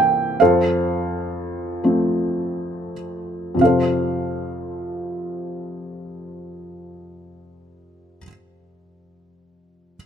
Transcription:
0.00 0.37 C2 soft
0.00 0.37 E3 soft
0.00 0.37 A#3 soft
0.00 0.37 C4 soft
0.00 0.38 G4 soft
0.00 0.38 A#4 soft
0.00 0.42 E5 medium
0.00 0.42 G5 medium
0.40 3.53 F2 soft
0.40 2.93 A4 soft
0.40 2.93 C5 soft
0.40 2.92 F5 medium
1.84 3.56 F3 soft
1.84 3.56 A3 soft
1.84 3.56 C4 soft
3.55 8.16 F2 soft
3.55 8.18 C3 soft
3.59 8.20 F3 soft
3.59 8.22 C4 soft
3.59 8.23 F5 soft
3.64 8.25 A4 soft
3.64 8.28 C5 soft

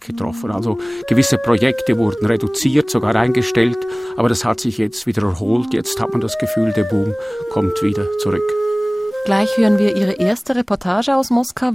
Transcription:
0.07 0.59 A#3 medium
0.58 1.04 F4 medium
1.02 1.51 C#5 medium
1.50 1.96 C5 medium
1.94 2.19 A#4 medium
2.18 2.39 G#4 medium
2.38 2.60 G4 medium
2.61 2.83 D#4 medium
2.81 4.97 F#4 medium
5.41 5.83 C4 medium
5.84 6.30 G4 medium
6.28 6.72 D#5 medium
6.70 6.92 D5 loud
6.91 7.12 A#4 medium
7.10 7.32 C5 medium
7.31 7.52 A#4 medium
7.50 7.91 A4 loud
7.91 9.10 G#4 loud
9.12 10.15 C5 loud
10.18 10.32 D#5 loud

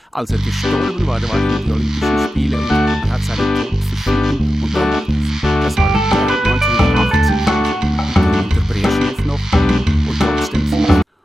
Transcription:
0.30 0.85 G1 medium
0.30 long guiro medium
0.64 0.88 B3 medium
0.64 0.88 D4 medium
0.64 0.88 G4 medium
0.64 short guiro medium
0.82 short guiro medium
0.98 1.26 G1 medium
0.98 long guiro medium
1.32 1.60 G1 medium
1.32 1.56 B3 medium
1.32 1.57 D4 medium
1.32 1.57 G4 medium
1.32 short guiro medium
1.49 short guiro medium
1.66 2.21 D2 medium
1.66 long guiro medium
2.01 2.25 A3 medium
2.01 2.26 D4 medium
2.01 2.25 F#4 medium
2.01 short guiro medium
2.18 short guiro medium
2.35 2.63 D2 medium
2.35 long guiro medium
2.53 2.69 D5 medium
2.69 2.97 D2 medium
2.69 2.93 A3 medium
2.69 2.93 D4 medium
2.69 2.94 F#4 medium
2.69 2.85 F#5 medium
2.69 short guiro medium
2.87 3.03 A5 medium
2.87 short guiro medium
3.03 3.58 G1 medium
3.03 long guiro medium
3.38 3.62 B3 medium
3.38 3.62 D4 medium
3.38 3.63 G4 medium
3.38 short guiro medium
3.55 short guiro medium
3.72 3.99 G1 medium
3.72 long guiro medium
4.06 4.34 G1 medium
4.06 4.30 B3 medium
4.06 4.31 D4 medium
4.06 4.31 G4 medium
4.06 short guiro medium
4.24 short guiro medium
4.40 4.95 D2 medium
4.40 long guiro medium
4.74 4.98 A3 medium
4.74 4.99 D4 medium
4.74 4.99 F#4 medium
4.74 short guiro medium
4.91 short guiro medium
5.08 5.36 D2 medium
5.08 long guiro medium
5.43 5.70 D2 medium
5.43 5.67 A3 medium
5.43 5.67 D4 medium
5.43 5.68 F#4 medium
5.43 short guiro medium
5.61 short guiro medium
5.77 6.32 G1 medium
5.77 5.95 G4 medium
5.77 bombo low medium
5.77 high conga soft
5.77 high timbale medium
5.77 long guiro medium
5.94 6.26 A4 medium
5.94 high conga medium
6.10 6.35 B3 medium
6.10 6.35 D4 medium
6.10 6.35 G4 medium
6.10 bombo rim medium
6.10 high conga medium
6.10 high timbale medium
6.10 short guiro medium
6.28 6.45 B4 medium
6.28 high timbale medium
6.28 short guiro medium
6.45 6.73 G1 medium
6.45 6.51 B4 medium
6.45 high conga soft
6.45 high timbale medium
6.45 long guiro medium
6.62 6.94 D5 medium
6.79 7.07 B1 medium
6.79 7.03 B3 medium
6.79 7.03 D4 medium
6.79 7.04 A4 medium
6.79 bombo low medium
6.79 bombo rim medium
6.79 high conga medium
6.79 high timbale medium
6.79 low timbale medium
6.79 short guiro medium
6.95 7.12 B4 medium
6.95 high conga medium
6.95 high timbale medium
6.95 short guiro medium
7.11 7.68 D2 medium
7.11 7.28 A4 medium
7.11 bombo low medium
7.11 high conga soft
7.11 high timbale medium
7.11 long guiro medium
7.28 7.46 G4 medium
7.28 high conga medium
7.47 7.72 A3 medium
7.47 7.72 D4 medium
7.47 7.79 F#4 medium
7.47 7.73 F#4 medium
7.47 bombo rim medium
7.47 high conga medium
7.47 high timbale medium
7.47 short guiro medium
7.64 high timbale medium
7.64 short guiro medium
7.81 8.10 D2 medium
7.81 high conga soft
7.81 high timbale medium
7.81 long guiro medium
7.99 bombo rim medium
8.16 8.43 F#2 medium
8.16 8.40 A3 medium
8.16 8.40 D4 medium
8.16 8.41 F#4 medium
8.16 bombo low medium
8.16 bombo rim medium
8.16 high conga medium
8.16 high timbale medium
8.16 low timbale medium
8.16 short guiro medium
8.33 high conga medium
8.33 high timbale medium
8.33 short guiro medium
8.49 9.05 G1 medium
8.49 bombo low medium
8.49 high conga soft
8.49 high timbale medium
8.49 long guiro medium
8.84 9.09 B3 medium
8.84 9.09 D4 medium
8.84 9.09 G4 medium
8.84 bombo rim medium
8.84 high conga medium
8.84 high timbale medium
8.84 short guiro medium
9.01 high timbale medium
9.01 short guiro medium
9.18 9.46 G1 medium
9.18 high conga soft
9.18 high timbale medium
9.18 long guiro medium
9.52 9.80 B1 medium
9.52 9.77 B3 medium
9.52 9.78 D4 medium
9.52 9.78 G4 medium
9.52 bombo low medium
9.52 bombo rim medium
9.52 high conga medium
9.52 high timbale medium
9.52 short guiro medium
9.69 high conga medium
9.69 high timbale medium
9.69 short guiro medium
9.86 10.41 D2 medium
9.86 bombo low medium
9.86 high conga soft
9.86 high timbale medium
9.86 long guiro medium
10.20 10.45 A3 medium
10.20 10.45 D4 medium
10.20 10.45 F#4 medium
10.20 bombo rim medium
10.20 high conga medium
10.20 high timbale medium
10.20 short guiro medium
10.37 high timbale medium
10.37 short guiro medium
10.54 10.82 D2 medium
10.54 high conga soft
10.54 high timbale medium
10.54 long guiro medium
10.72 high timbale medium
10.84 high timbale medium
10.88 11.03 F#2 medium
10.88 11.03 A3 medium
10.88 11.03 D4 medium
10.88 11.03 F#4 medium
10.88 bombo low medium
10.88 bombo rim medium
10.88 high conga medium
10.88 short guiro medium
10.96 low timbale medium

